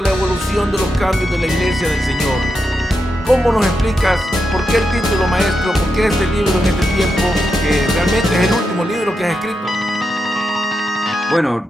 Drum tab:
CC |x-------------------------------|--------------------------------|--------------------------------|--------------------------------|
HH |----x---x---x---x---x---x---x---|x---x---x---x---x---x---x---x---|x---x---x---x---x---x---x---x---|--------------------------------|
SD |o-------o-------o-------o-------|o-------o-------o---o---o---o---|o---o---o-o-o-o-o-o-o-o-o-o-oooo|--------------------------------|
BD |o---------o-o-------------------|o---------o-o-------------------|o---------o-o-------------------|--------------------------------|